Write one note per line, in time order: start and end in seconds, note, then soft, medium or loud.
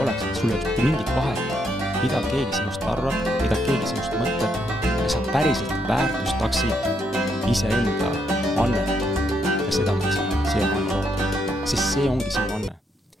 0.00 0.35 D2 medium
0.00 0.19 A2 medium
0.00 0.33 G3 medium
0.00 0.18 D4 medium
0.06 0.48 G4 medium
0.06 0.23 A4 medium
0.06 0.21 C5 medium
0.20 0.48 G2 medium
0.20 0.30 B3 medium
0.20 0.50 D4 medium
0.20 0.30 G4 medium
0.20 0.36 G4 medium
0.20 0.35 B4 medium
0.20 0.31 D5 medium
0.20 0.31 G5 medium
0.36 0.50 G3 medium
0.36 0.50 F4 medium
0.36 0.49 A#4 loud
0.48 0.93 F1 medium
0.48 1.04 F2 medium
0.48 0.78 F4 medium
0.48 0.64 F4 medium
0.48 0.64 A4 medium
0.65 1.05 G4 medium
0.65 0.78 A4 medium
0.65 0.73 C5 medium
0.77 0.92 F3 medium
0.77 0.92 A3 medium
0.77 0.88 C4 medium
0.77 0.93 C4 medium
0.77 0.88 F4 medium
0.77 1.20 F4 medium
0.77 0.91 F4 medium
0.77 0.88 C5 medium
0.77 0.88 A5 medium
0.92 1.34 A3 medium
0.92 1.07 C4 medium
0.92 1.06 F4 medium
1.06 1.50 C2 medium
1.06 1.62 C3 loud
1.06 1.36 C4 medium
1.06 1.22 C5 medium
1.06 1.21 F5 medium
1.21 1.63 F3 medium
1.21 1.39 F4 soft
1.21 1.35 A4 medium
1.35 1.50 F3 medium
1.35 1.51 A3 medium
1.35 1.45 C4 medium
1.35 1.51 C4 medium
1.35 1.66 C4 medium
1.35 1.46 F4 medium
1.35 1.49 F4 medium
1.35 1.51 A4 medium
1.35 1.50 C5 medium
1.35 1.46 C5 medium
1.35 1.46 A5 loud
1.50 1.66 A3 medium
1.50 1.65 C4 soft
1.50 1.64 F4 medium
1.50 1.66 D5 medium
1.50 1.65 F5 medium
1.65 2.09 G1 medium
1.65 2.20 G2 medium
1.65 1.93 D4 medium
1.65 1.80 D5 medium
1.65 1.79 G5 loud
1.79 2.21 G4 medium
1.79 1.97 D5 medium
1.79 1.93 F5 medium
1.93 2.08 G3 medium
1.93 2.03 B3 medium
1.93 2.09 B3 medium
1.93 2.35 D4 medium
1.93 2.09 D4 medium
1.93 2.04 G4 medium
1.93 2.07 G4 medium
1.93 2.08 B4 medium
1.93 2.04 D5 medium
1.93 2.08 E5 medium
1.93 2.04 G5 loud
2.08 2.50 G3 medium
2.08 2.23 D4 soft
2.08 2.22 G4 medium
2.08 2.22 B4 medium
2.08 2.23 D#5 loud
2.22 2.66 D2 medium
2.22 2.51 A2 medium
2.22 2.51 B3 medium
2.22 2.71 B4 medium
2.22 2.71 D5 medium
2.38 2.78 D3 medium
2.52 2.80 G2 medium
2.52 2.61 B3 medium
2.52 2.81 B3 medium
2.52 2.61 G4 medium
2.52 2.62 D5 medium
2.52 2.62 G5 medium
2.67 2.81 G3 soft
2.80 3.24 F1 medium
2.80 3.36 F2 medium
2.80 3.10 A3 medium
2.97 3.36 F4 medium
3.09 3.38 F3 medium
3.09 3.51 A3 medium
3.09 3.38 A3 medium
3.09 3.19 C4 medium
3.09 3.38 C4 medium
3.09 3.19 F4 medium
3.09 3.39 F4 medium
3.09 3.19 C5 medium
3.09 3.20 A5 medium
3.25 3.66 G4 medium
3.25 3.39 G#4 medium
3.39 3.82 C2 medium
3.39 3.94 C3 medium
3.39 3.80 F4 medium
3.39 3.54 A4 medium
3.54 3.97 C4 medium
3.54 3.69 C5 loud
3.67 3.82 F3 medium
3.67 3.82 A3 loud
3.67 4.09 A3 medium
3.67 3.77 C4 medium
3.67 3.82 C4 medium
3.67 3.77 F4 medium
3.67 3.81 F4 medium
3.67 3.77 C5 medium
3.67 3.82 D5 medium
3.67 3.77 A5 medium
3.82 3.97 C4 medium
3.82 3.96 F4 medium
3.82 4.11 F4 medium
3.82 3.95 E5 medium
3.96 4.40 F1 medium
3.96 4.52 F2 medium
3.96 4.26 C4 medium
3.96 4.11 F5 loud
4.11 4.52 F4 medium
4.11 4.25 A4 medium
4.25 4.39 F3 medium
4.25 4.40 A3 medium
4.25 4.34 C4 medium
4.25 4.40 C4 medium
4.25 4.54 C4 medium
4.25 4.35 F4 medium
4.25 4.38 F4 medium
4.25 4.40 C5 medium
4.25 4.35 C5 medium
4.25 4.35 A5 loud
4.39 4.81 A3 medium
4.39 4.54 C4 soft
4.39 4.53 F4 medium
4.39 4.54 F5 loud
4.54 4.79 A1 medium
4.54 5.09 C3 loud
4.54 5.84 C4 medium
4.54 4.69 E5 medium
4.68 5.10 G4 medium
4.68 4.81 C5 medium
4.82 5.08 B1 medium
4.82 5.10 F3 medium
4.82 5.11 A3 medium
4.82 4.92 C4 medium
4.82 5.11 C4 loud
4.82 4.92 F4 medium
4.82 5.12 F4 medium
4.82 5.11 F4 medium
4.82 4.97 A4 medium
4.82 4.92 C5 loud
4.82 4.93 A5 medium
4.98 5.12 A3 medium
4.98 5.10 F4 medium
5.10 5.55 C2 medium
5.10 5.67 C3 medium
5.10 5.56 G3 medium
5.10 5.24 E4 medium
5.24 5.33 G4 medium
5.24 5.70 G4 medium
5.40 5.68 E3 medium
5.40 5.68 G3 medium
5.40 5.50 C4 medium
5.40 5.69 C4 medium
5.40 5.50 E4 medium
5.40 5.82 E4 medium
5.40 5.69 E4 medium
5.40 5.50 C5 medium
5.40 5.51 G5 medium
5.56 6.27 G3 medium
5.69 6.13 G1 medium
5.69 6.24 G2 loud
5.69 6.14 G4 medium
5.85 6.25 C4 medium
5.97 6.12 E3 medium
5.97 6.13 G3 medium
5.97 6.08 C4 medium
5.97 6.13 C4 medium
5.97 6.08 E4 medium
5.97 6.40 E4 medium
5.97 6.11 E4 loud
5.97 6.08 C5 loud
5.97 6.08 G5 loud
6.13 6.28 C4 medium
6.13 6.27 E4 medium
6.13 6.71 G4 medium
6.26 6.70 C2 medium
6.26 6.82 C3 medium
6.26 6.56 G3 medium
6.26 6.41 G5 loud
6.41 6.83 E4 medium
6.41 6.54 F5 medium
6.54 6.70 E3 medium
6.54 6.70 G3 medium
6.54 7.14 G3 medium
6.54 6.65 C4 medium
6.54 6.71 C4 medium
6.54 6.65 E4 medium
6.54 6.69 E4 loud
6.54 6.66 C5 loud
6.54 6.69 E5 medium
6.54 6.66 G5 medium
6.69 6.85 C4 medium
6.69 6.84 E4 medium
6.69 7.86 G4 medium
6.69 6.83 D5 loud
6.83 7.28 G1 medium
6.83 7.40 G2 medium
6.83 7.26 E4 medium
6.83 6.99 E5 medium
6.99 7.41 C4 medium
6.99 7.13 G4 medium
7.13 7.28 E3 medium
7.13 7.28 G3 loud
7.13 7.43 G3 medium
7.13 7.23 C4 medium
7.13 7.28 C4 medium
7.13 7.23 E4 medium
7.13 7.27 E4 loud
7.13 7.28 C5 medium
7.13 7.24 C5 loud
7.13 7.24 G5 loud
7.27 7.43 C4 soft
7.27 7.42 E4 medium
7.27 7.44 E4 medium
7.27 7.41 E5 loud
7.41 7.86 G1 medium
7.41 7.98 G2 medium
7.41 7.72 G3 medium
7.41 7.57 D5 medium
7.57 7.70 C5 medium
7.70 7.99 G3 medium
7.70 8.29 G3 medium
7.70 7.81 B3 medium
7.70 7.99 B3 medium
7.70 8.00 D4 medium
7.70 7.81 G4 medium
7.70 8.00 G4 medium
7.70 7.84 B4 medium
7.70 7.81 D5 medium
7.70 7.81 G5 loud
7.85 8.72 G4 medium
7.85 7.99 A4 medium
7.99 8.44 D2 medium
7.99 8.56 D3 loud
7.99 8.44 D4 medium
7.99 8.13 B4 medium
8.13 9.55 B3 medium
8.13 8.28 C5 loud
8.28 8.44 G3 medium
8.28 8.57 G3 medium
8.28 8.39 B3 medium
8.28 8.44 B3 medium
8.28 8.44 D4 loud
8.28 8.39 G4 medium
8.28 8.42 G4 medium
8.28 8.43 D5 medium
8.28 8.39 D5 loud
8.28 8.39 G5 loud
8.43 9.01 D4 medium
8.43 8.58 D4 medium
8.43 8.58 G4 medium
8.43 8.56 D#5 loud
8.56 9.02 G1 medium
8.56 9.13 G2 medium
8.56 8.87 G3 medium
8.56 8.67 D5 medium
8.66 8.77 C5 medium
8.73 9.16 G4 medium
8.73 8.86 D5 medium
8.86 9.14 G3 medium
8.86 9.59 G3 medium
8.86 9.15 B3 medium
8.86 8.97 B3 loud
8.86 9.15 D4 medium
8.86 8.97 G4 medium
8.86 9.15 G4 medium
8.86 8.97 D5 loud
8.86 9.01 E5 loud
8.86 8.97 G5 loud
9.00 9.31 D4 medium
9.00 9.13 C5 medium
9.13 9.59 D2 medium
9.13 9.71 D3 loud
9.13 10.47 G4 medium
9.13 9.29 B4 medium
9.29 9.89 D4 medium
9.29 9.42 G4 loud
9.43 9.86 D3 medium
9.43 9.59 G3 medium
9.43 9.59 B3 medium
9.43 9.54 B3 medium
9.43 9.60 D4 loud
9.43 9.59 F4 medium
9.43 9.55 G4 loud
9.43 9.58 G4 loud
9.43 9.55 D5 medium
9.43 9.55 G5 loud
9.59 10.18 G3 medium
9.59 9.74 D4 soft
9.59 9.73 G4 medium
9.59 9.71 A4 medium
9.72 10.17 G1 medium
9.72 10.29 G2 medium
9.72 10.03 B3 medium
9.72 9.88 B4 loud
9.86 10.61 D4 medium
9.86 9.96 G4 medium
10.01 10.17 G3 medium
10.01 10.12 B3 medium
10.01 10.17 B3 medium
10.01 10.32 B3 medium
10.01 10.17 D4 medium
10.01 10.12 G4 loud
10.01 10.15 G4 medium
10.01 10.13 D5 medium
10.01 10.13 G5 loud
10.01 10.15 A5 loud
10.16 10.76 G3 medium
10.16 10.32 D4 soft
10.16 10.31 G4 medium
10.16 10.30 F#5 loud
10.30 10.76 D2 medium
10.30 10.87 D3 loud
10.30 11.63 B3 medium
10.30 10.44 G5 loud
10.45 11.34 G4 medium
10.45 10.60 F5 medium
10.59 10.75 G3 medium
10.59 10.75 B3 medium
10.59 10.70 B3 medium
10.59 10.75 D4 medium
10.59 11.02 D4 medium
10.59 10.71 G4 medium
10.59 10.73 G4 loud
10.59 10.71 D5 medium
10.59 10.74 E5 medium
10.59 10.71 G5 loud
10.74 10.89 G3 medium
10.74 10.90 D4 medium
10.74 10.89 G4 medium
10.74 10.89 D#5 loud
10.88 11.34 G1 medium
10.88 11.45 G2 loud
10.88 11.18 G3 medium
10.88 11.02 D5 medium
11.02 11.45 D4 medium
11.02 11.17 C5 medium
11.17 11.46 G3 medium
11.17 11.60 G3 medium
11.17 11.28 B3 medium
11.17 11.47 B3 medium
11.17 11.47 D4 medium
11.17 11.28 G4 medium
11.17 11.47 G4 medium
11.17 11.31 B4 medium
11.17 11.28 D5 medium
11.17 11.28 G5 medium
11.32 11.74 G4 medium
11.32 11.73 B4 loud
11.48 11.91 D2 medium
11.48 12.03 D3 medium
11.48 11.89 D4 medium
11.63 12.03 B3 medium
11.76 11.91 G3 medium
11.76 12.06 G3 medium
11.76 11.86 B3 medium
11.76 11.91 B3 loud
11.76 11.91 D4 loud
11.76 11.86 G4 medium
11.76 11.90 G4 medium
11.76 11.86 D5 medium
11.76 11.87 G5 medium
11.91 12.06 D4 medium
11.91 12.06 D4 soft
11.91 12.05 G4 medium
12.05 12.49 G1 medium
12.20 12.34 D5 loud
12.34 12.42 G3 medium
12.34 12.43 B3 medium
12.34 12.42 B3 medium
12.34 12.42 D4 medium
12.34 12.44 G4 medium
12.34 12.48 C5 medium
12.34 12.44 D5 medium
12.34 12.44 G5 medium
12.49 12.63 A#4 medium
12.62 12.68 A1 medium
12.62 12.68 B4 medium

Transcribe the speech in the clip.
oleks, sul ei oleks mitte mingit vahet, mida keegi sinust arvab, mida keegi sinust mõtleb, sa päriselt väärtustaksid iseenda annet ja seda, mida sa siia maailma lood. sest see ongi sinu anne.